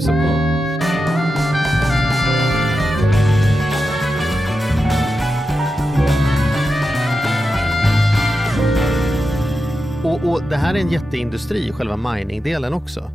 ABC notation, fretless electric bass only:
X:1
M:4/4
L:1/16
Q:"Swing 16ths" 1/4=81
K:Db
V:1 name="Fretless electric bass" clef=bass
E,,3 z6 B,,,2 z4 z | A,,,3 z6 E,,2 z4 z | D,,3 z6 z A,,,2 z2 B,,,2- | B,,,3 z6 F,,2 z4 z |]